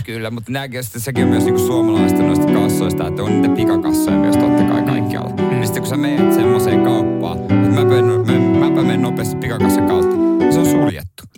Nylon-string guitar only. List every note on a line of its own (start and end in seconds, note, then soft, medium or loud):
1.15 2.18 G2 medium
1.15 1.68 F#3 soft
1.15 1.68 B3 soft
1.15 1.68 E4 medium
1.96 2.44 F#3 medium
1.96 2.44 B3 medium
1.96 2.44 E4 medium
2.21 3.24 D3 medium
2.47 3.22 F#3 medium
2.47 3.22 B3 soft
2.47 3.23 E4 medium
3.26 4.06 F#3 medium
3.26 3.79 A3 soft
3.26 3.79 E4 medium
3.26 3.79 G#4 soft
4.07 4.55 G3 medium
4.07 4.55 A3 medium
4.33 5.36 B2 medium
4.59 5.33 G3 medium
4.59 5.34 A3 medium
5.37 6.40 E3 medium
5.37 5.90 G3 soft
5.37 5.90 D4 medium
5.37 5.90 F#4 medium
6.17 6.66 G3 medium
6.17 6.66 D4 medium
6.17 6.66 F#4 medium
6.44 7.46 B2 medium
6.70 7.45 G3 soft
6.70 7.45 D4 medium
6.70 7.46 F#4 medium
7.49 8.52 A2 medium
7.49 8.01 G3 soft
7.49 8.02 C4 soft
7.49 8.02 D4 medium
8.28 8.77 F#3 medium
8.28 8.77 C4 medium
8.28 8.77 E4 medium
8.54 9.57 D3 medium
8.81 9.56 F#3 soft
8.81 9.56 C4 medium
8.81 9.57 E4 medium
9.60 10.63 G3 medium
9.60 10.12 B3 medium
9.60 10.13 F#4 soft
9.60 10.13 A4 medium
10.40 10.88 B3 medium
10.40 10.89 F#4 medium
10.40 10.89 A4 medium
10.65 10.90 D3 medium